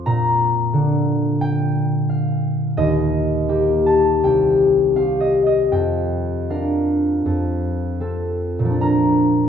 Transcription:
Already playing: F3
0.06 A#2 A#5
0.73 D3
1.41 G5
2.09 F5
2.77 D#2 D#5
3.49 A#3 G4
3.86 A5
4.23 C2 G5
4.96 C4 G4 F5
5.20 D#5
5.46 D#5
5.72 F2 G5
6.50 D4 A#4 F5
7.26 F2
8.00 C4 A4
8.59 A#2
8.65 F3
8.70 D4
8.81 A#4 A#5

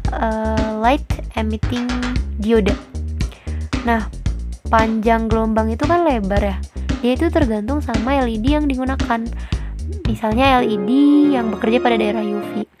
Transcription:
0.05 A#1, kick, closed hi-hat
0.31 closed hi-hat
0.45 D2, closed hi-hat
0.58 kick, snare, clap
0.70 closed hi-hat
0.84 A#1, closed hi-hat
0.97 closed hi-hat
1.10 G#1, kick, closed hi-hat
1.24 closed hi-hat
1.37 D#2, closed hi-hat
1.50 closed hi-hat
1.63 G#2, kick, clap
1.77 clap
1.89 A#1, clap
2.02 G#1, clap
2.16 C#2, kick, closed hi-hat
2.42 closed hi-hat
2.55 C2, closed hi-hat
2.69 kick, snare, clap
2.81 closed hi-hat
2.94 D#2, closed hi-hat
3.08 closed hi-hat
3.21 kick, closed hi-hat
3.34 closed hi-hat
3.47 D#2, closed hi-hat
3.61 closed hi-hat
3.73 kick, snare, clap
3.86 C#2, closed hi-hat
3.99 A#1, closed hi-hat
4.13 F1, closed hi-hat
4.26 A#1, kick, closed hi-hat
4.39 closed hi-hat
4.52 closed hi-hat
4.65 D2, closed hi-hat
4.79 kick, snare, clap
5.05 A#1, closed hi-hat
5.18 closed hi-hat
5.31 G#1, kick, closed hi-hat
5.45 closed hi-hat
5.57 D#2, closed hi-hat
5.71 closed hi-hat
5.84 G#2, kick, snare, clap
5.97 closed hi-hat
6.10 A#1, closed hi-hat
6.23 G#1, closed hi-hat
6.36 C#2, kick, closed hi-hat
6.50 closed hi-hat
6.63 closed hi-hat
6.76 C2, closed hi-hat
6.90 kick, snare, clap
7.15 D#2, closed hi-hat
7.29 closed hi-hat
7.42 kick, closed hi-hat
7.55 closed hi-hat
7.68 D#2, closed hi-hat
7.82 closed hi-hat
7.95 kick, snare, clap
8.08 C#2
8.21 A#1, closed hi-hat
8.34 F1, closed hi-hat
8.47 A#1, kick, closed hi-hat
8.61 closed hi-hat
8.74 closed hi-hat
8.86 D2, closed hi-hat
9.00 kick, snare, clap
9.13 closed hi-hat
9.26 A#1, closed hi-hat
9.39 closed hi-hat
9.52 G#1, kick, closed hi-hat
9.79 D#2, closed hi-hat
9.92 closed hi-hat
10.05 A#2, kick, high tom
10.31 C#2, mid tom
10.45 G#1, floor tom
10.58 C#3 G#3 C4 D#4 F4 G#4 C#5 F5 C6 D#6
11.12 F#4
11.23 C#3 G#3 C4 D#4 G#4
11.36 D#2 F#3 A#3 C#4 F4 D#5
11.64 F4
11.89 D#2 F#3 A#3 C#4 F4
12.42 A#2 G#3 C4 D4 F4 A#4 G#5 D6

